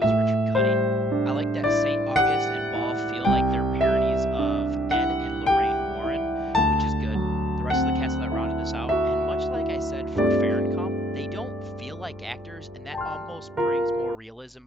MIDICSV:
0, 0, Header, 1, 2, 480
1, 0, Start_track
1, 0, Tempo, 1073345
1, 19, Time_signature, 3, 2, 24, 8
1, 1459, Tempo, 1100917
1, 2899, Tempo, 1149425
1, 3379, Tempo, 1204819
1, 3859, Tempo, 1282051
1, 4339, Tempo, 1357466
1, 5299, Tempo, 1287554
1, 5759, End_track
2, 0, Start_track
2, 0, Title_t, "Grand piano"
2, 0, Program_c, 0, 0
2, 0, Control_c, 0, 64, 127
2, 7, Note_on_c, 0, 76, 75
2, 16, Note_on_c, 0, 45, 43
2, 26, Control_c, 0, 64, 0
2, 104, Control_c, 0, 64, 127
2, 246, Note_on_c, 0, 72, 72
2, 252, Note_off_c, 0, 76, 0
2, 254, Note_on_c, 0, 55, 40
2, 498, Note_on_c, 0, 62, 40
2, 640, Note_off_c, 0, 55, 0
2, 731, Note_off_c, 0, 72, 0
2, 732, Note_on_c, 0, 74, 76
2, 741, Note_on_c, 0, 64, 41
2, 880, Note_off_c, 0, 62, 0
2, 965, Note_on_c, 0, 78, 96
2, 974, Note_off_c, 0, 74, 0
2, 977, Note_on_c, 0, 67, 43
2, 1123, Note_off_c, 0, 64, 0
2, 1226, Note_on_c, 0, 64, 40
2, 1363, Note_off_c, 0, 67, 0
2, 1440, Note_off_c, 0, 45, 0
2, 1452, Note_on_c, 0, 79, 75
2, 1454, Note_off_c, 0, 78, 0
2, 1460, Note_on_c, 0, 36, 44
2, 1464, Note_off_c, 0, 64, 0
2, 1468, Control_c, 0, 64, 0
2, 1543, Control_c, 0, 64, 127
2, 1694, Note_off_c, 0, 79, 0
2, 1696, Note_on_c, 0, 76, 80
2, 1705, Note_on_c, 0, 55, 39
2, 1948, Note_on_c, 0, 62, 39
2, 2090, Note_off_c, 0, 55, 0
2, 2177, Note_on_c, 0, 78, 83
2, 2183, Note_off_c, 0, 76, 0
2, 2187, Note_on_c, 0, 64, 39
2, 2333, Note_off_c, 0, 62, 0
2, 2419, Note_on_c, 0, 79, 87
2, 2421, Note_off_c, 0, 78, 0
2, 2431, Note_on_c, 0, 67, 42
2, 2569, Note_off_c, 0, 64, 0
2, 2666, Note_on_c, 0, 64, 40
2, 2808, Note_off_c, 0, 67, 0
2, 2883, Note_off_c, 0, 36, 0
2, 2891, Note_on_c, 0, 81, 92
2, 2897, Note_off_c, 0, 79, 0
2, 2902, Note_off_c, 0, 64, 0
2, 2902, Note_on_c, 0, 38, 42
2, 2908, Control_c, 0, 64, 0
2, 2974, Control_c, 0, 64, 127
2, 3142, Note_on_c, 0, 54, 35
2, 3374, Note_on_c, 0, 78, 72
2, 3375, Note_off_c, 0, 81, 0
2, 3384, Note_on_c, 0, 60, 37
2, 3525, Note_off_c, 0, 54, 0
2, 3619, Note_on_c, 0, 64, 40
2, 3765, Note_off_c, 0, 60, 0
2, 3847, Note_on_c, 0, 76, 75
2, 3856, Note_on_c, 0, 66, 41
2, 3857, Note_off_c, 0, 78, 0
2, 3999, Note_off_c, 0, 64, 0
2, 4093, Note_on_c, 0, 64, 33
2, 4236, Note_off_c, 0, 66, 0
2, 4321, Note_on_c, 0, 43, 37
2, 4323, Note_on_c, 0, 55, 30
2, 4325, Note_off_c, 0, 38, 0
2, 4329, Note_on_c, 0, 60, 30
2, 4331, Note_on_c, 0, 57, 30
2, 4332, Note_on_c, 0, 74, 67
2, 4334, Note_off_c, 0, 76, 0
2, 4337, Note_on_c, 0, 65, 26
2, 4340, Note_off_c, 0, 64, 0
2, 4348, Control_c, 0, 64, 0
2, 4434, Control_c, 0, 64, 127
2, 5296, Note_off_c, 0, 74, 0
2, 5302, Note_on_c, 0, 79, 28
2, 5309, Note_on_c, 0, 81, 27
2, 5321, Note_on_c, 0, 84, 27
2, 5333, Note_on_c, 0, 89, 25
2, 5540, Note_off_c, 0, 65, 0
2, 5543, Note_on_c, 0, 70, 63
2, 5546, Note_on_c, 0, 65, 46
2, 5754, Note_off_c, 0, 43, 0
2, 5755, Note_off_c, 0, 55, 0
2, 5758, Note_off_c, 0, 60, 0
2, 5759, Note_off_c, 0, 57, 0
2, 5759, Note_off_c, 0, 65, 0
2, 5759, Note_off_c, 0, 70, 0
2, 5759, Note_off_c, 0, 79, 0
2, 5759, Note_off_c, 0, 81, 0
2, 5759, Note_off_c, 0, 84, 0
2, 5759, Note_off_c, 0, 89, 0
2, 5759, End_track
0, 0, End_of_file